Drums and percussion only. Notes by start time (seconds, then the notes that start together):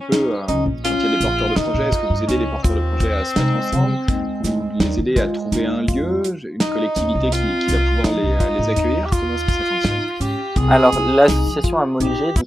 0.12 snare, closed hi-hat
0.48 closed hi-hat
0.85 closed hi-hat
1.21 closed hi-hat, shaker
1.56 snare, closed hi-hat
1.92 kick, closed hi-hat
2.29 snare, closed hi-hat
2.64 kick, closed hi-hat, shaker
3.00 kick, closed hi-hat
3.36 snare, closed hi-hat
3.72 closed hi-hat
4.08 kick, closed hi-hat
4.44 snare, closed hi-hat, shaker
4.80 snare, closed hi-hat
5.16 kick, snare, closed hi-hat
5.52 snare, closed hi-hat
5.88 kick, closed hi-hat, shaker
6.24 closed hi-hat
6.60 snare, closed hi-hat
6.96 snare, closed hi-hat
7.32 closed hi-hat
7.68 snare, closed hi-hat, shaker
8.04 snare, closed hi-hat
8.40 kick, closed hi-hat
8.76 closed hi-hat
9.12 kick, closed hi-hat, shaker
9.48 kick, closed hi-hat, shaker
9.85 snare, closed hi-hat
10.21 closed hi-hat, shaker
10.56 kick, closed hi-hat, shaker
10.92 closed hi-hat, shaker
11.28 snare, closed hi-hat
11.64 kick, closed hi-hat
12.00 closed hi-hat
12.36 kick, closed hi-hat, shaker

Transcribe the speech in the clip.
peu quand il y a des porteurs de projets, est-ce que vous aidez les porteurs de projets à se mettre ensemble, vous les aidez à trouver un lieu, une collectivité qui, qui va pouvoir les, les accueillir, comment est-ce que ça fonctionne? Alors, l'association Hameau Léger, du